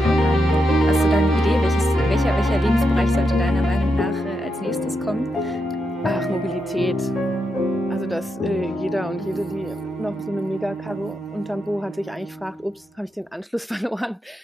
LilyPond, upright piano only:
\new Staff \with { instrumentName = "Upright piano" } { \time 3/4 \key f \minor \tempo 4 = 86 << { r2. | r2. | aes'4 c''4 f''4 | ees''4. des''8 c''4 |
<f, f c' ees' f' aes' ees''>2.~ | <f, f c' ees' f' aes' ees''>2. | } \\ { ees,4 <bes ees' g'>4 <bes ees' g'>4 | des,4 <bes f' bes'>4 <bes f' bes'>4 | f,4 <c' f' aes'>4 <c' f' aes'>4 | c,4 <c f' g'>4 <c' f' g'>4 |
r2. | r2. | } >> }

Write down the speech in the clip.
Ähm, Hast du da eine Idee, welches, welcher, welcher Lebensbereich sollte deiner Meinung nach äh, als nächstes kommen? Ach, Mobilität. Also, dass äh, jeder und jede, mhm. die noch so eine Megakarre unterm Po hat, sich eigentlich fragt, ups, habe ich den Anschluss verloren?